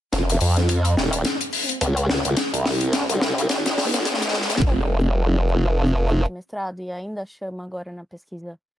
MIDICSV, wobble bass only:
0, 0, Header, 1, 2, 480
1, 0, Start_track
1, 0, Tempo, 560748
1, 112, Time_signature, 4, 2, 24, 8
1, 6992, End_track
2, 0, Start_track
2, 0, Title_t, "Wobble bass"
2, 0, Program_c, 0, 39
2, 111, Note_on_c, 0, 29, 94
2, 335, Note_off_c, 0, 29, 0
2, 351, Note_on_c, 0, 41, 93
2, 816, Note_off_c, 0, 41, 0
2, 830, Note_on_c, 0, 27, 95
2, 1055, Note_off_c, 0, 27, 0
2, 1551, Note_on_c, 0, 37, 94
2, 1775, Note_off_c, 0, 37, 0
2, 1789, Note_on_c, 0, 37, 97
2, 1906, Note_off_c, 0, 37, 0
2, 1926, Note_on_c, 0, 37, 98
2, 2014, Note_off_c, 0, 37, 0
2, 2167, Note_on_c, 0, 36, 91
2, 2626, Note_off_c, 0, 36, 0
2, 2648, Note_on_c, 0, 36, 100
2, 2975, Note_off_c, 0, 36, 0
2, 2991, Note_on_c, 0, 32, 99
2, 3347, Note_off_c, 0, 32, 0
2, 3367, Note_on_c, 0, 32, 98
2, 3935, Note_off_c, 0, 32, 0
2, 3952, Note_on_c, 0, 29, 97
2, 5358, Note_off_c, 0, 29, 0
2, 6992, End_track
0, 0, End_of_file